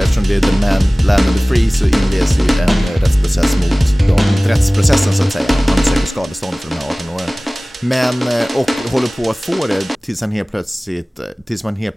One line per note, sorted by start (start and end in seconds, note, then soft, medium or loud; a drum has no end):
0.05 1.17 E1 loud
0.05 kick loud
0.05 ride medium
0.24 ride medium
0.43 snare loud
0.43 ride medium
0.52 snare soft
0.62 ride medium
0.71 snare medium
0.80 kick loud
0.80 ride medium
0.99 kick medium
0.99 ride medium
1.08 kick medium
1.18 1.54 B1 medium
1.18 snare loud
1.18 ride medium
1.28 snare medium
1.37 ride medium
1.55 2.10 E1 loud
1.55 kick loud
1.55 ride medium
1.74 ride medium
1.84 kick loud
1.93 snare loud
1.93 ride medium
2.02 snare soft
2.12 2.48 G1 medium
2.12 ride medium
2.21 snare medium
2.31 kick loud
2.31 ride medium
2.40 snare soft
2.49 2.85 D1 medium
2.49 snare loud
2.49 ride medium
2.68 snare loud
2.68 ride medium
2.77 snare soft
2.87 ride medium
2.96 kick medium
3.05 3.32 G1 medium
3.05 kick loud
3.05 ride medium
3.24 ride medium
3.34 3.98 G1 loud
3.43 snare loud
3.43 ride medium
3.53 snare soft
3.62 ride medium
3.71 snare medium
3.81 kick loud
3.81 ride medium
3.99 5.29 G2 medium
3.99 kick medium
3.99 ride medium
4.09 kick medium
4.18 snare loud
4.18 ride medium
4.27 snare medium
4.37 ride medium
4.55 kick loud
4.55 ride medium
4.74 ride medium
4.84 kick loud
4.93 snare loud
4.93 ride medium
5.02 snare soft
5.12 ride medium
5.21 snare medium
5.31 ride medium
5.40 snare soft
5.49 6.04 F1 loud
5.49 snare loud
5.49 ride medium
5.59 snare soft
5.68 snare loud
5.68 ride medium
5.77 snare loud
5.77 ride medium
5.87 snare loud
5.87 ride medium
5.96 snare loud
5.96 ride medium
6.06 ride medium
6.24 ride medium
6.43 ride medium
6.52 snare soft
6.62 ride medium
6.71 snare soft
6.81 ride medium
6.90 snare soft
7.00 ride medium
7.18 ride medium
7.28 snare soft
7.37 ride medium
7.47 snare soft
7.56 ride medium
7.74 ride medium
7.93 ride medium
8.03 snare soft
8.12 ride medium
8.21 snare medium
8.31 ride medium
8.40 snare soft
8.49 snare soft
8.49 ride medium
8.68 snare medium
8.68 ride medium
8.78 snare soft
8.87 ride medium
8.97 snare soft
9.06 ride medium
9.24 ride medium
9.43 ride medium
9.52 snare soft
9.62 ride medium
9.71 snare soft
9.80 ride medium
9.90 snare soft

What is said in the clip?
eftersom det är the man, land of the free så inleds ju en rättsprocess mot, de, mot rättsprocessen så att säga. Han söker skadestånd för de här 18 åren. Men, eh, och håller på att få det tills, han helt plötsligt, tills man helt